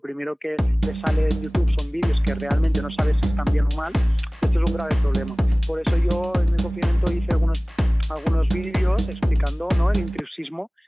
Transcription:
0.59 kick, closed hi-hat
0.83 closed hi-hat, open hi-hat, high conga
0.96 closed hi-hat
1.07 kick, snare, closed hi-hat
1.31 closed hi-hat, open hi-hat, high conga
1.44 closed hi-hat
1.55 kick, closed hi-hat
1.68 closed hi-hat
1.79 closed hi-hat, open hi-hat
2.03 kick, snare, closed hi-hat
2.27 closed hi-hat, open hi-hat, high conga
2.40 closed hi-hat
2.51 kick, closed hi-hat
2.64 closed hi-hat
2.75 closed hi-hat, open hi-hat, high conga
2.99 kick, snare, closed hi-hat
3.23 kick, closed hi-hat, open hi-hat, high conga
3.47 kick, closed hi-hat
3.71 closed hi-hat, open hi-hat
3.84 snare
3.95 kick, snare, closed hi-hat
4.19 closed hi-hat, open hi-hat
4.32 snare
4.43 kick, closed hi-hat
4.67 closed hi-hat, open hi-hat, high conga
4.80 closed hi-hat
4.91 kick, snare, closed hi-hat
5.15 closed hi-hat, open hi-hat, high conga
5.28 closed hi-hat
5.39 kick, closed hi-hat
5.52 closed hi-hat
5.63 closed hi-hat, open hi-hat
5.87 kick, snare, closed hi-hat
6.11 closed hi-hat, open hi-hat, high conga
6.24 closed hi-hat
6.35 kick, closed hi-hat
6.48 closed hi-hat
6.59 closed hi-hat, open hi-hat, high conga
6.82 kick, snare, closed hi-hat
7.07 kick, closed hi-hat, open hi-hat, high conga
7.31 kick, closed hi-hat
7.55 closed hi-hat, open hi-hat
7.68 snare
7.79 kick, snare, closed hi-hat
8.03 closed hi-hat, open hi-hat
8.16 snare
8.26 kick, closed hi-hat
8.50 closed hi-hat, open hi-hat, high conga
8.64 closed hi-hat
8.74 kick, snare, closed hi-hat
8.98 closed hi-hat, open hi-hat, high conga
9.12 closed hi-hat
9.22 kick, closed hi-hat
9.36 closed hi-hat
9.46 closed hi-hat, open hi-hat
9.70 kick, snare, closed hi-hat
9.95 closed hi-hat, open hi-hat, high conga
10.08 closed hi-hat

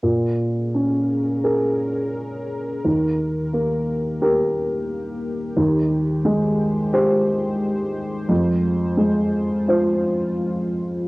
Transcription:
0.03 A#2 C#4 G#4 A#4
0.74 C#4
1.44 G#4 A#4
2.85 D#2 A#3 G4
3.53 A#3
4.22 G4 A#4
5.57 D#2 G#3 C5
6.25 G#3
6.93 G4 C5
8.29 F2 F4
8.97 G#3
9.68 F4 C5

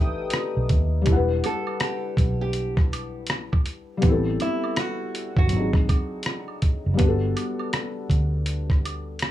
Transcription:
Already playing: A1 A3 D4 D#4 G4 A4 B4 E5 G5 D#6
0.30 cross-stick, closed hi-hat, shaker
0.57 B1
0.69 D#2, kick, closed hi-hat, shaker
1.01 G3 D4
1.06 E1 E4, kick, closed hi-hat, shaker
1.12 B4 F#5
1.44 A4, closed hi-hat, high woodblock, shaker
1.67 high woodblock
1.80 G4, cross-stick, closed hi-hat, shaker
2.17 B1, kick, closed hi-hat, shaker
2.41 G4
2.53 closed hi-hat, shaker
2.77 kick, cross-stick
2.93 closed hi-hat, high woodblock, shaker
3.27 cross-stick, closed hi-hat, shaker
3.52 kick, high woodblock
3.66 closed hi-hat, shaker
3.97 G3 B3
4.02 A1 C4, kick, closed hi-hat, shaker
4.08 E4 A4
4.40 E4, closed hi-hat, high woodblock, shaker
4.64 high woodblock
4.76 F#4, cross-stick, closed hi-hat, shaker
5.15 closed hi-hat, shaker
5.37 G1 F#4, kick
5.46 F#3 C4, closed hi-hat
5.51 G#1 D4, shaker
5.56 D#4 G#4
5.73 kick, cross-stick
5.89 kick, closed hi-hat, high woodblock, shaker
6.23 cross-stick, closed hi-hat, shaker
6.48 high woodblock
6.62 kick, closed hi-hat, shaker
6.86 F#1
6.94 G3 B3
6.99 G1 D4, kick, closed hi-hat, shaker
7.04 F#4 A4
7.36 closed hi-hat, high woodblock, shaker
7.59 high woodblock
7.73 cross-stick, closed hi-hat, shaker
8.10 D2, kick, closed hi-hat, shaker
8.46 closed hi-hat, shaker
8.70 kick, cross-stick
8.85 closed hi-hat, high woodblock, shaker
9.19 cross-stick, closed hi-hat, shaker

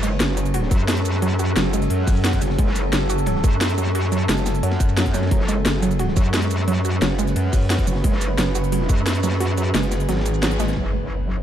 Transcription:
Already playing: F#1 F#3 C#4 G#4 A4
0.03 G#3, snare, closed hi-hat, ride, shaker
0.20 F#1, snare, closed hi-hat, ride
0.29 snare
0.37 F#3, closed hi-hat, ride, shaker
0.46 closed hi-hat, shaker
0.54 F#4, closed hi-hat, ride
0.63 snare
0.71 F#2 F#3, kick, closed hi-hat, ride, shaker
0.80 shaker
0.88 G#3, snare, closed hi-hat, ride
0.97 closed hi-hat
1.05 closed hi-hat, ride, shaker
1.15 snare
1.22 F#3, closed hi-hat, ride
1.31 snare
1.39 F#4, closed hi-hat, ride, shaker
1.56 F#1 F#3, snare, closed hi-hat, ride
1.73 G#3, closed hi-hat, ride, shaker
1.82 snare, closed hi-hat, shaker
1.90 F#2, closed hi-hat, ride
2.07 F#3, kick, closed hi-hat, open hi-hat, shaker
2.16 shaker
2.24 F#4, snare, closed hi-hat, ride
2.33 kick, closed hi-hat, ride
2.42 F#1 F#3, closed hi-hat, ride, shaker
2.50 snare
2.58 F#1 G#3, kick, closed hi-hat, ride
2.67 snare
2.75 snare, closed hi-hat, ride, shaker
2.93 F#1 F#3, snare, closed hi-hat, ride
3.01 snare
3.09 F#4, closed hi-hat, ride, shaker
3.18 closed hi-hat, shaker
3.26 F#3, closed hi-hat, ride
3.36 snare
3.44 F#2 G#3, kick, closed hi-hat, ride, shaker
3.52 shaker
3.60 snare, closed hi-hat, ride
3.69 closed hi-hat
3.78 F#3, closed hi-hat, ride, shaker
3.86 snare
3.95 F#4, closed hi-hat, ride
4.03 snare
4.12 F#3, closed hi-hat, ride, shaker
4.29 F#1 G#3, snare, closed hi-hat, ride
4.38 closed hi-hat, shaker
4.46 snare, closed hi-hat, ride, shaker
4.54 closed hi-hat, ride, shaker
4.63 F#2 F#3, closed hi-hat, ride
4.71 snare, ride
4.80 kick, closed hi-hat, ride, shaker
4.89 ride, shaker
4.97 F#3, snare, closed hi-hat, ride
5.06 kick, closed hi-hat, ride
5.14 F#3, snare, closed hi-hat, ride, shaker
5.22 snare, ride
5.26 snare, ride
5.31 F#1 F#3 B4, kick, closed hi-hat, ride
5.40 snare
5.48 G#3, snare, closed hi-hat, ride, shaker
5.65 F#1, snare, closed hi-hat, ride
5.74 snare
5.82 F#3, closed hi-hat, ride, shaker
5.91 closed hi-hat, shaker
5.99 F#4, closed hi-hat, ride
6.08 snare
6.17 F#2 F#3, kick, closed hi-hat, ride, shaker
6.25 shaker
6.34 G#3, snare, closed hi-hat, ride
6.42 closed hi-hat
6.51 closed hi-hat, ride, shaker
6.59 snare
6.68 F#3, closed hi-hat, ride
6.76 snare
6.85 F#4, closed hi-hat, ride, shaker
7.01 F#1 F#3, snare, closed hi-hat, ride
7.18 G#3, closed hi-hat, ride, shaker
7.27 snare, closed hi-hat, shaker
7.36 F#2, closed hi-hat, ride
7.53 F#3, kick, closed hi-hat, open hi-hat, shaker
7.61 shaker
7.70 F#4, snare, closed hi-hat, ride
7.78 kick, closed hi-hat, ride
7.86 F#1 F#3, closed hi-hat, ride, shaker
7.95 snare
8.04 F#1 G#3, kick, closed hi-hat, ride
8.13 snare
8.21 snare, closed hi-hat, ride, shaker
8.38 F#1 F#3, snare, closed hi-hat, ride
8.46 snare
8.55 F#4, closed hi-hat, ride, shaker
8.64 closed hi-hat, shaker
8.72 F#3, closed hi-hat, ride
8.81 snare
8.89 F#2 G#3, kick, closed hi-hat, ride, shaker
8.98 shaker
9.05 snare, closed hi-hat, ride
9.15 closed hi-hat
9.23 F#3, snare, closed hi-hat, ride, shaker
9.32 snare, ride
9.40 F#4, snare, closed hi-hat, ride
9.49 snare
9.57 F#3, closed hi-hat, ride, shaker
9.74 F#1 G#3, snare, closed hi-hat, ride
9.83 closed hi-hat
9.91 snare, closed hi-hat, ride, shaker
10.00 snare, closed hi-hat, shaker
10.09 G#1 F#3, snare, closed hi-hat, ride
10.12 snare, ride
10.17 snare, ride
10.21 snare, ride
10.25 snare, closed hi-hat, ride, shaker
10.34 shaker
10.41 F#3, snare, closed hi-hat, ride
10.51 snare, closed hi-hat
10.60 G#3, snare, closed hi-hat, ride, shaker
10.64 snare, ride
10.68 snare, closed hi-hat, ride
10.72 snare, ride
10.77 F#1 F#3 C#4 G#4 A4, impact
10.94 G#3
11.28 F#3

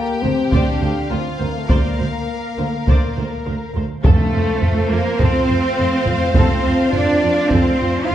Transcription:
Already playing: A#3 G4 G5
0.21 D2 C4 C5
0.52 D2 D4 C5 D5 F5, taiko
0.81 D2 C5
1.10 D2 C4 F4 A#4 C5
1.38 D2 A#3 C5
1.56 A3
1.68 D2 A#3 A#4 C5 D5, taiko
1.98 D2 C5
2.58 D2 C5
2.87 D2 C5 D5, taiko
3.16 D2 C5
3.45 D2 A#4 C5
3.75 D2 C5
4.04 F2 A3 C4 F4 A4 C5 F5, taiko
4.33 F2 F4
4.62 taiko low
4.91 F2 A#3 F4 A#4
5.19 F2 C4 A4 C5, taiko
5.49 F2 F4
5.78 F2 C4
6.06 F2 F4, taiko low
6.35 F2 C4 A4 C5, taiko
6.65 F2 F4
6.93 D4 D5, taiko low
7.22 F2 F4
7.49 F2 C4 A4 C5, taiko
7.80 F2 F4
8.07 F2 C4 F4 F5

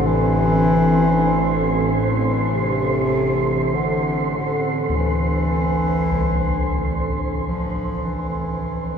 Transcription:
Already playing: A1 C4 D4 A4 C5
0.07 E3
2.52 C3
3.75 D3
4.36 D3
4.89 D2
4.96 E3
6.12 C2
7.43 F3
8.05 E3

